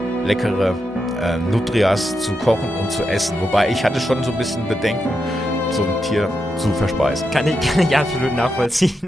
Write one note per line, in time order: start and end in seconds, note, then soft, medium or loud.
0.00 0.95 B1 medium
0.00 0.39 F#3 medium
0.00 0.92 B3 medium
0.00 0.39 E4 medium
0.00 0.39 F#4 medium
0.00 0.91 B4 medium
0.43 0.92 F#3 medium
0.43 0.92 E4 medium
0.43 0.92 F#4 medium
0.94 1.44 B1 medium
0.94 1.97 B3 medium
0.94 1.95 B4 medium
1.46 1.91 F#3 medium
1.46 1.91 D#4 medium
1.46 1.92 F#4 medium
1.93 2.38 F#3 soft
1.93 2.41 D#4 medium
1.93 2.38 D#4 soft
1.93 2.38 F#4 medium
1.93 2.41 D#5 medium
2.40 3.73 E2 medium
2.40 3.30 E4 medium
2.40 3.31 E5 loud
2.64 2.99 G3 soft
2.86 3.21 E4 medium
3.08 3.43 G3 soft
3.29 3.65 E4 medium
3.29 3.75 F#4 medium
3.29 3.77 F#5 loud
3.52 3.88 G3 medium
3.74 5.01 E2 medium
3.74 4.63 E4 medium
3.74 4.63 E5 medium
3.97 4.33 B2 medium
4.19 4.54 E4 medium
4.42 4.76 G3 soft
4.63 5.06 D4 medium
4.63 4.97 E4 medium
4.63 5.07 D5 medium
4.85 5.05 G3 medium
5.05 6.27 E2 medium
5.05 6.28 C4 medium
5.05 6.27 C5 loud
5.26 5.59 A3 medium
5.46 5.79 E4 medium
5.67 6.00 A3 medium
5.87 6.20 E4 medium
6.09 6.41 A3 medium
6.28 7.49 E2 medium
6.28 7.11 C4 medium
6.28 7.11 C5 loud
6.49 6.81 E3 medium
6.69 7.02 E4 medium
6.90 7.23 A3 medium
7.10 7.44 E4 medium
7.10 7.51 E4 medium
7.10 7.54 E5 loud
7.32 7.53 A3 medium
7.52 8.66 E2 medium
7.52 8.37 F#4 medium
7.52 8.38 F#5 loud
7.73 8.06 G3 medium
7.93 8.27 E4 medium
8.14 8.48 G3 soft
8.34 8.66 E4 medium
8.34 8.66 G4 medium
8.34 8.66 G5 loud
8.56 8.66 G3 soft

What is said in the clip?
leckere äh, Nutrias zu kochen und zu essen. Wobei ich hatte schon so ein bisschen Bedenken, so ein Tier zu verspeisen. Kann ich, kann ich absolut nachvollziehen.